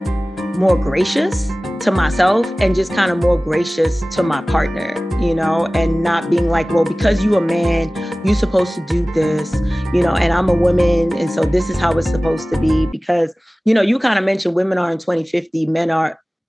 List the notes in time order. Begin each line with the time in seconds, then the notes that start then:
Already playing: A#4 D5
0.05 G4 C5, kick, shaker
0.37 G3 D4 D#4 A#4 C5 D5, high conga, shaker
0.54 high conga, shaker
0.69 G3 D4 D#4 G4 C5, kick, shaker
1.00 G4 A#4, cross-stick, high conga, shaker
1.16 G3 D4 D#4 C5, shaker
1.32 kick, cross-stick, shaker
1.49 A4 C5, high conga
1.64 A3 C4 F4 A4 C5, high conga, low conga, shaker
1.80 cross-stick, shaker
1.95 A3 C4 F4 C5, kick, low conga, shaker
2.12 A#4 D5
2.27 F4 A4, shaker
2.43 A3 C4 F4 C5, cross-stick, shaker
2.58 A4 C5, kick, shaker
2.90 A3 C4 F4 A#4 C5 D5, high conga, shaker
3.06 high conga, shaker
3.21 A4 C5, kick, shaker
3.52 F4 A4, cross-stick, high conga, shaker
3.69 shaker
3.84 kick, cross-stick, shaker
4.02 A4 C5, high conga
4.16 A3 C4 F4 A4 C5, high conga, low conga, shaker
4.33 cross-stick, shaker
4.48 G3 D4 F4 A#4, kick, low conga, shaker
4.65 A#4 D5
4.80 G4 A#4, shaker
4.95 G3 D4 F4 A#4, cross-stick, shaker
5.11 G4 C5, kick, shaker
5.42 G3 D4 F4 A#4 D5, high conga, shaker
5.59 high conga, shaker
5.74 G3 D4 F4 G4 A#4 C5, kick, shaker
6.05 G4 A#4, cross-stick, high conga, shaker
6.22 G3 D4 F4 A#4, shaker
6.37 kick, cross-stick, shaker
6.54 A4 C5, high conga
6.69 G3 D4 F4 A4 A#4 C5, high conga, low conga, shaker
6.86 cross-stick, shaker
7.00 G3 A#3 D4 A#4, kick, low conga, shaker
7.18 A#4 D5
7.32 G4 A#4, shaker
7.48 G3 A#3 D4 A#4, cross-stick, shaker
7.63 G4 C5, kick, shaker
7.95 G3 A#3 D4 A#4 D5, high conga, shaker
8.12 cross-stick, high conga, shaker
8.27 G4 C5, kick, shaker
8.58 G4 A#4, cross-stick, high conga, shaker
8.75 shaker
8.90 kick, cross-stick, shaker
9.07 A4 C5, high conga
9.21 G3 A#3 D4 A4 A#4 C5, high conga, low conga, shaker
9.38 cross-stick, shaker
9.53 C2 G3 D4 D#4 C5, kick, low conga, shaker
9.70 A#4 D5
9.85 G4 A#4, shaker
10.01 G3 D4 D#4 C5, cross-stick, shaker
10.16 G4 C5, kick, shaker
10.48 G1 G3 D4 D#4 A#4 C5 D5, high conga, shaker
10.64 high conga, shaker
10.79 G3 D4 D#4 G4 C5, kick, shaker
11.10 G4 A#4, cross-stick, high conga, shaker
11.27 G3 D4 D#4 C5, shaker
11.42 kick, cross-stick, shaker
11.60 A4 C5, high conga
11.74 F1 A3 C4 F4 A4 C5, high conga, low conga, shaker
11.91 cross-stick, shaker
12.05 A3 C4 F4 C5, kick, low conga, shaker
12.23 A#4 D5
12.37 F4 A4, shaker
12.53 F1 A3 C4 F4 C5, cross-stick, shaker
12.69 A4 C5, kick, shaker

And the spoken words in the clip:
more gracious to myself and just kind of more gracious to my partner, you know, and not being like, well, because you a man, you're supposed to do this, you know, and I'm a woman. And so this is how it's supposed to be. Because, you know, you kind of mentioned women are in 2050, men are